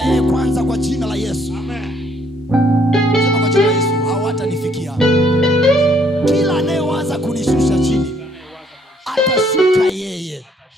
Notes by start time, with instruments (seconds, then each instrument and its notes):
Already playing: reed electric piano A5
0.00 reed electric piano D2 D3
0.04 reed electric piano C4 E4
0.10 reed electric piano F#4
2.49 reed electric piano A2 E3 B3 C#4
2.54 reed electric piano G5
2.94 electric slide guitar G#4
3.15 electric slide guitar A4
3.56 electric slide guitar A4
4.97 reed electric piano G2 D3 F3 B3
5.01 reed electric piano A4, electric slide guitar B4
5.43 electric slide guitar B4
5.63 electric slide guitar D5
6.22 reed electric piano E3 D4 G4 B4
7.46 reed electric piano D2 D3 C4 E4 F#4
7.92 electric slide guitar F5
9.17 electric slide guitar C5
9.37 electric slide guitar A4
9.59 electric slide guitar F#4